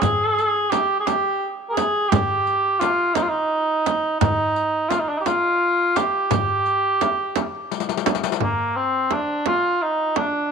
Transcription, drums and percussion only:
0.02 riq, frame drum, darbuka dum
0.39 riq
0.72 riq, darbuka tek, frame drum
1.07 riq, darbuka tek, frame drum
1.77 riq, darbuka tek, frame drum
2.12 riq, frame drum, darbuka dum
2.47 riq
2.81 riq, darbuka tek, frame drum
3.15 riq, darbuka tek, frame drum
3.86 riq, frame drum
4.21 riq, frame drum, darbuka dum
4.56 riq
4.91 riq, darbuka tek, frame drum
5.26 riq, darbuka tek, frame drum
5.96 riq, darbuka tek, frame drum
6.31 riq, frame drum, darbuka dum
6.66 riq, darbuka ka
7.01 riq, darbuka tek, frame drum
7.36 riq, darbuka tek, frame drum
7.71 riq, darbuka tek
7.80 riq, darbuka ka
7.89 riq, darbuka tek
7.97 riq, darbuka ka
8.06 riq, darbuka tek, frame drum
8.15 riq, darbuka ka
8.24 riq, darbuka tek
8.32 riq, darbuka ka
8.40 frame drum, darbuka dum
9.11 darbuka tek, frame drum
9.46 darbuka tek, frame drum
10.16 darbuka tek, frame drum
10.35 darbuka ka

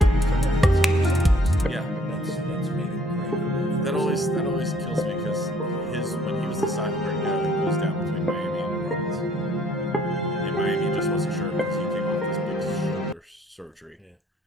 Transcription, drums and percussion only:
0.01 kick, closed hi-hat
0.22 closed hi-hat
0.43 closed hi-hat
0.63 kick, cross-stick, closed hi-hat
0.84 finger snap, closed hi-hat
1.05 closed hi-hat
1.10 closed hi-hat
1.15 closed hi-hat
1.20 closed hi-hat
1.25 kick, closed hi-hat
1.46 closed hi-hat
1.53 closed hi-hat
1.60 closed hi-hat

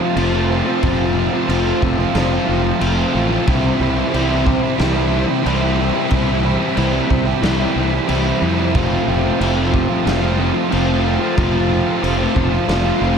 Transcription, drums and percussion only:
0.17 crash
0.83 kick, crash
1.50 crash
1.82 kick
2.15 snare, crash
2.81 crash
3.48 kick, crash
4.14 crash
4.47 kick
4.79 snare, crash
5.46 crash
6.10 kick, crash
6.77 crash
7.10 kick
7.43 snare, crash
8.09 crash
8.75 kick, crash
9.41 crash
9.74 kick
10.07 snare, crash
10.72 crash
11.38 kick, crash
12.04 crash
12.36 kick
12.69 snare, crash

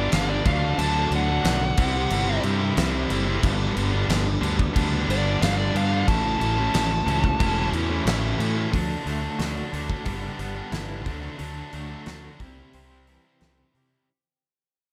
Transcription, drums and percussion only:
0.12 snare, crash
0.46 kick, crash
0.79 crash
1.12 crash
1.45 snare, crash
1.77 kick, crash
2.10 crash
2.43 crash
2.77 snare, crash
3.10 crash
3.43 kick, crash
3.77 crash
4.10 snare, crash
4.43 crash
4.59 kick
4.76 kick, crash
5.10 crash
5.42 snare, crash
5.76 crash
6.08 kick, crash
6.41 crash
6.74 snare, crash
7.08 crash
7.24 kick
7.40 kick, crash
7.73 crash
8.07 snare, crash
8.40 crash
8.73 kick, open hi-hat
9.07 open hi-hat
9.39 snare, open hi-hat
9.74 open hi-hat
9.90 kick
10.06 kick, open hi-hat
10.39 open hi-hat
10.72 snare, open hi-hat
11.06 kick, open hi-hat
11.39 open hi-hat
11.73 open hi-hat
12.06 snare, open hi-hat
12.40 kick, open hi-hat
12.73 open hi-hat
13.07 open hi-hat
13.41 snare, open hi-hat
13.75 open hi-hat

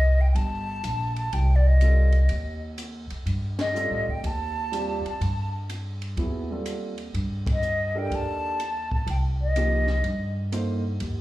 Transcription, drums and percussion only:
0.36 ride
0.84 hi-hat pedal, ride
1.16 ride
1.33 ride
1.81 hi-hat pedal, ride
2.12 ride
2.29 ride
2.78 hi-hat pedal, ride
3.10 ride
3.27 ride
3.59 snare, ride
3.76 hi-hat pedal
4.24 ride
4.73 hi-hat pedal, ride
5.06 ride
5.21 ride
5.69 hi-hat pedal, ride
6.02 ride
6.17 ride
6.66 hi-hat pedal, ride
6.98 ride
7.15 ride
7.47 kick, ride
7.62 hi-hat pedal
8.12 ride
8.60 hi-hat pedal, ride
8.91 kick
9.07 ride
9.56 hi-hat pedal, ride
9.87 snare
10.04 ride
10.52 hi-hat pedal, ride
11.00 ride

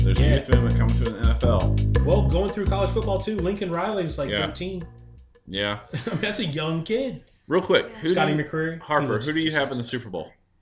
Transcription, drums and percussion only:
0.16 closed hi-hat
0.33 closed hi-hat
0.51 kick, cross-stick, closed hi-hat
0.70 closed hi-hat
0.89 open hi-hat
1.05 closed hi-hat
1.23 kick, closed hi-hat
1.41 closed hi-hat
1.60 closed hi-hat
1.78 closed hi-hat
1.95 kick, cross-stick, closed hi-hat
2.12 closed hi-hat
2.30 kick, closed hi-hat
2.48 closed hi-hat
2.66 kick, closed hi-hat
2.85 closed hi-hat
3.02 closed hi-hat
3.20 closed hi-hat
3.38 kick, cross-stick, closed hi-hat
3.56 closed hi-hat
3.74 open hi-hat
3.92 closed hi-hat
4.09 kick, closed hi-hat
4.27 closed hi-hat
4.46 closed hi-hat
4.63 closed hi-hat
4.80 kick, cross-stick, closed hi-hat
4.98 closed hi-hat
5.17 kick, closed hi-hat
5.35 closed hi-hat
5.53 kick, closed hi-hat
5.72 closed hi-hat
5.89 closed hi-hat
6.06 closed hi-hat
6.24 kick, cross-stick, closed hi-hat
6.43 closed hi-hat
6.61 open hi-hat
6.78 closed hi-hat

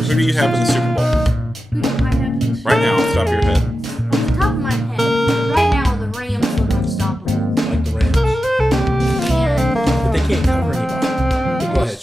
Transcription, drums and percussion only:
0.10 closed hi-hat
0.39 closed hi-hat
0.68 snare, closed hi-hat
0.98 open hi-hat
1.13 kick
1.26 kick, closed hi-hat
1.55 closed hi-hat
1.84 snare, closed hi-hat
1.99 kick
2.12 kick, closed hi-hat
2.41 closed hi-hat
2.70 closed hi-hat
2.98 snare, closed hi-hat
3.27 closed hi-hat
3.42 kick, snare
3.55 kick, closed hi-hat
3.84 snare, closed hi-hat
4.13 snare, closed hi-hat
4.28 kick
4.42 kick, closed hi-hat
4.71 closed hi-hat
4.99 closed hi-hat
5.28 snare, closed hi-hat
5.57 closed hi-hat
5.72 kick
5.85 kick, closed hi-hat
6.14 closed hi-hat
6.43 snare, closed hi-hat
6.58 kick
6.71 kick, closed hi-hat
7.00 closed hi-hat
7.28 closed hi-hat
7.57 snare, closed hi-hat
7.86 closed hi-hat
8.01 kick, snare
8.14 kick, closed hi-hat
8.43 closed hi-hat
8.71 snare, closed hi-hat
8.87 kick
9.00 open hi-hat
9.29 closed hi-hat
9.58 closed hi-hat
9.87 snare, closed hi-hat
10.16 snare
10.32 snare
10.44 kick, closed hi-hat
10.73 closed hi-hat
10.89 closed hi-hat
11.02 snare, closed hi-hat
11.18 closed hi-hat
11.31 kick, snare, closed hi-hat
11.60 closed hi-hat
11.75 kick

